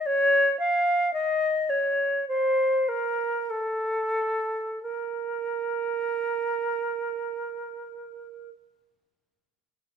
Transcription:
\new Staff \with { instrumentName = "Flute" } { \time 4/4 \key bes \minor \tempo 4 = 47 des''8 f''8 ees''8 des''8 c''8 bes'8 a'4 | bes'1 | }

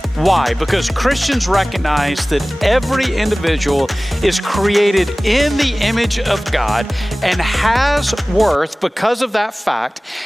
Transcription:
<<
  \new Staff \with { instrumentName = "Synth arpeggio sound" } { \clef bass \time 4/4 \key dis \phrygian \tempo 4 = 140 ais16 ais16 e''16 ais16 ais16 e''16 ais16 ais16 e''16 ais16 ais16 e''16 ais16 ais16 e''16 ais16 | fis16 ais'16 fis16 fis16 ais'16 fis16 fis16 ais'16 fis16 fis16 ais'16 fis16 fis16 ais'16 fis16 fis16 | ais'16 fis16 fis16 ais'16 fis16 fis16 ais'16 fis16 fis16 ais'16 fis16 fis16 ais'16 fis16 fis16 ais'16 | gis16 b'16 gis16 gis16 b'16 gis16 gis16 b'16 gis16 gis16 b'16 gis16 gis16 b'16 gis16 gis16 |
b'16 gis16 gis16 b'16 gis16 gis16 b'16 gis16 gis16 b'16 gis16 gis16 b'16 gis16 gis16 b'16 | }
  \new Staff \with { instrumentName = "Analog synth bass" } { \clef bass \time 4/4 \key dis \phrygian r8 ais,,8 r8 ais,,8 r8 ais,,8 r8 ais,,8 | r8 dis,8 r8 dis,8 r8 dis,8 r8 dis,8 | r8 dis,8 r8 dis,8 r8 dis,8 r8 cis,8 | r8 cis,8 r8 cis,8 r8 cis,8 r8 cis,8 |
r8 cis,8 r8 cis,8 r8 cis,8 r8 cis,8 | }
  \new DrumStaff \with { instrumentName = "Drums" } \drummode { \time 4/4 <hh bd>16 hh16 hho16 hh16 <hc hh bd>8 <hho bd>16 hh16 <hh bd>16 hh16 hho16 <hc hh>16 <hc hh bd>8 hho16 hh16 | <hh bd>16 hh16 hho16 hh16 <hc hh bd>8 hho16 hh16 <hh bd>16 hh16 hho16 <hc hh>16 <hc hh bd>8 hho16 hh16 | <hh bd>16 hh16 hho16 hh16 <hc hh bd>16 hh16 <hho bd>16 hh16 hh16 hh16 hho16 <hc hh>16 <hc hh>16 hh16 hho16 hh16 | <cymc hh bd>16 hh16 hho16 hh16 <hc hh bd>8 hho16 hh16 <hh bd>16 hh16 hho16 <hc hh>16 <hc hh bd>8 hho16 hh16 |
<hh bd>16 hh16 hho16 hh16 <hc hh bd>8 <hho bd>16 hh16 <hh bd>16 hh16 hho16 <hc hh>16 <hc hh bd>8 hho16 hh16 | }
>>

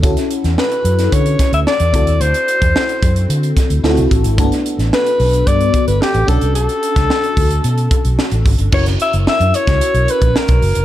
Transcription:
<<
  \new Staff \with { instrumentName = "Alto saxophone" } { \time 4/4 \key d \major \tempo 4 = 110 r4 b'4 cis''8. e''16 d''4 | c''2 r2 | r4 b'4 d''8. b'16 g'8 a'8 | a'2. r4 |
cis''8 e''8 e''8 cis''4 b'8 ais'4 | }
  \new Staff \with { instrumentName = "FM electric piano" } { \time 4/4 \key d \major <cis' e' fis' a'>2.~ <cis' e' fis' a'>8 <c' e' fis' a'>8~ | <c' e' fis' a'>2. <c' e' f' fis' a'>4 | <a b d' fis' a'>2.~ <a b d' fis' a'>8 <cis' d' fis' a'>8~ | <cis' d' fis' a'>2.~ <cis' d' fis' a'>8 r8 |
<cis' e' fis' ais'>1 | }
  \new Staff \with { instrumentName = "Fingered electric bass" } { \clef bass \time 4/4 \key d \major d,16 r8 e,16 r8 fis,8 d8 r16 d,16 r16 e,16 d,16 ees,16 | d,16 r8 e,16 r8 fis,8 d8 r16 d,16 d,16 c,16 a,,16 gis,,16 | g,,16 r8 a,,16 r8 b,,8 g,8 r16 g,,16 r16 a,,16 b,,16 c,16 | b,,16 r8 cis,16 r8 d,8 b,8 r16 b,,16 r16 a,,16 gis,,16 g,,16 |
fis,,8 r16 fis,,16 r16 fis,16 r16 cis,16 r16 b,,16 r16 ais,,16 r16 b,,16 fis,,16 f,,16 | }
  \new DrumStaff \with { instrumentName = "Drums" } \drummode { \time 4/4 <hh bd>16 <hh sn>16 hh16 <hh sn>16 sn16 hh16 hh16 <hh sn>16 <hh bd>16 hh16 <hh bd sn>16 hh16 sn16 hh16 <hh bd>16 hh16 | hh16 hh16 hh16 <hh bd>16 sn16 hh16 <hh bd>16 hh16 hh16 hh16 <hh bd sn>16 hh16 sn16 hh16 <hh bd>16 hh16 | <hh bd>16 <hh sn>16 hh16 <hh sn>16 sn16 hh16 hho16 hh16 <hh bd>16 hh16 <hh bd>16 hh16 sn16 hh16 <hh bd>16 hh16 | hh16 hh16 hh16 <hh bd sn>16 sn16 hh16 <hho bd>16 hh16 hh16 hh16 <hh bd>16 hh16 sn16 hh16 <hho bd>16 hh16 |
<cymc bd>16 <hh sn>16 hh16 hh16 sn16 hh16 hh16 <hh bd sn>16 hh16 hh16 hh16 <hh bd>16 sn16 <hh bd>16 hho16 hh16 | }
>>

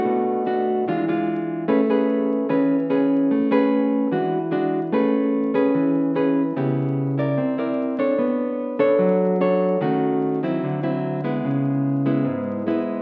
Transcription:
\new Staff \with { instrumentName = "Nylon-string guitar" } { \time 4/4 \key a \major \tempo 4 = 148 << { <a d' fis'>4 <a d' fis'>4 <gis d' f'>8 <gis d' f'>4. | <cis' gis' b'>8 <cis' gis' b'>4. <cis' gis' b'>8 r8 <cis' gis' b'>4~ | <cis' gis' b'>8 <cis' gis' b'>4. <gis d' fis'>8 r8 <gis d' fis'>8 r8 | <cis' gis' b'>4. <cis' gis' b'>4. <cis' gis' b'>8 r8 |
<b e' g'>4. <e' bes' d''>4 <e' bes' d''>4 <d' a' cis''>8~ | <d' a' cis''>4. <d' a' cis''>4. <d' a' cis''>4 | <a cis' fis'>4. <fis c' e'>4 <fis c' e'>4 <gis b e'>8~ | <gis b e'>4. <gis b e'>4. <gis b e'>4 | } \\ { b,2 e2 | a2 e2 | a2 e2 | a2 e2 |
cis2 c'2 | b2 fis2 | dis2 d2 | cis2 gis,2 | } >> }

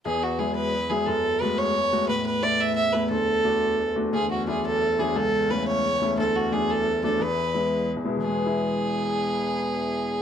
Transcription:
<<
  \new Staff \with { instrumentName = "Fiddle" } { \time 6/8 \key e \mixolydian \tempo 4. = 117 gis'8 fis'8 gis'8 b'4 gis'8 | a'4 b'8 cis''4. | b'8 b'8 d''8 e''8 e''8 b'8 | a'2~ a'8 r8 |
gis'8 fis'8 gis'8 a'4 gis'8 | a'4 b'8 cis''4. | a'8 fis'8 gis'8 a'4 a'8 | b'2 r4 |
gis'2.~ | gis'2. | }
  \new Staff \with { instrumentName = "Upright piano" } { \time 6/8 \key e \mixolydian e,4 <fis gis e'>4 r8 <fis gis e'>8 | fis,4 <gis a fis'>4 r8 <gis a fis'>8 | a,4 <a b e'>4 r8 <a b e'>8 | d,4 <a d' fis'>4 r8 <a d' fis'>8 |
d,4 <fis d' e'>4 r8 <fis d' e'>8 | cis,4 <a cis' e'>4 r8 <a cis' e'>8 | d,4 <fis a d'>4 r8 <fis a d'>8 | e,4 <gis b e'>4 r8 <gis b e'>8 |
<e, b, e gis b e'>2.~ | <e, b, e gis b e'>2. | }
  \new Staff \with { instrumentName = "Harmonium" } { \clef bass \time 6/8 \key e \mixolydian <e, e>2.~ | <e, e>2.~ | <e, e>2.~ | <e, e>2. |
<e, e>2.~ | <e, e>2.~ | <e, e>2.~ | <e, e>2. |
<e, e>2.~ | <e, e>2. | }
>>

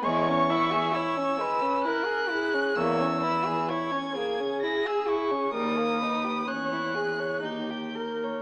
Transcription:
<<
  \new Staff \with { instrumentName = "Violin" } { \time 3/4 \key cis \dorian \tempo 4 = 65 cis'''4 e'''4 fis'''4 | e'''4 gis'''4 ais'''16 e'''16 cis'''8 | dis'''4 fis'''4 g'''4 | }
  \new Staff \with { instrumentName = "Viola" } { \time 3/4 \key cis \dorian cis''8 e''8 cis''8 b'8 ais'8 gis'8 | cis''8 b'8 cis''8 gis'4. | ais'8 b'8 cis''8 gis'8 g'8 ais'8 | }
  \new Staff \with { instrumentName = "Violin" } { \time 3/4 \key cis \dorian gis16 cis'16 e'16 gis'16 e'16 cis'16 gis16 cis'16 e'16 gis'16 e'16 cis'16 | ais16 cis'16 e'16 gis'16 e'16 cis'16 ais16 cis'16 e'16 gis'16 e'16 cis'16 | g16 ais16 dis'16 g'16 cis'16 e'16 gis'16 cis''16 dis'16 g'16 ais'16 cis''16 | }
  \new Staff \with { instrumentName = "Cello" } { \clef bass \time 3/4 \key cis \dorian e,4 r2 | e,4 r2 | dis,4 e,4 dis,4 | }
>>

